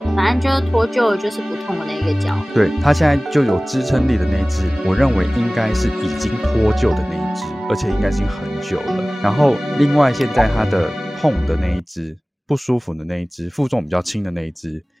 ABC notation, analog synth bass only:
X:1
M:4/4
L:1/16
Q:"Swing 16ths" 1/4=61
K:Glyd
V:1 name="Analog synth bass" clef=bass
E,,4 z4 G,,2 z E,,2 z3 | D,,4 C,,2 z B,,, z C,, C,,3 z3 | G,,,2 z8 G,,, G,, z2 C,,2 |]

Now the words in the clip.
反正就是脱臼，就是不痛的那一个脚。对，它现在就有支撑力的那一只，我认为应该是已经脱臼的那一只，而且应该已经很久了。然后另外现在它的痛的那一只，不舒服的那一只，负重比较轻的那一只，